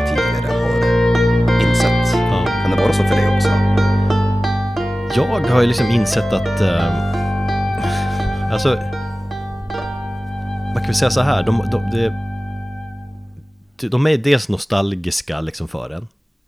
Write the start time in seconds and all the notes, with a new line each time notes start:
Already playing: D2 F#4 D5
0.15 A#1 A#4 C5
0.48 A#4 D5
0.82 C5
1.15 A#4
1.48 A#4 C5
1.80 G4
2.13 F4 A4
2.45 G1 G4 A#4
2.78 D5
3.12 C5
3.45 A#4
3.77 A#4
4.10 A4
4.44 G4
4.76 G1 F4 A#4
5.10 G4
5.44 F4
5.78 G4 C5
5.95 D5
6.11 C5 E5
6.45 A#4 D5
6.78 G4 F5
7.13 F4 G5
7.48 G4
7.83 F4
8.20 G4
8.56 C5
8.93 A#4
9.31 G4
9.68 G1 G4 G5
9.74 A#4 D5
9.82 G5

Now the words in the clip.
tidigare har insett. Ja. Kan det vara så för dig också? Jag har ju liksom insett att eh, Alltså Man kan väl säga så här de, de, de, de är dels nostalgiska liksom för en.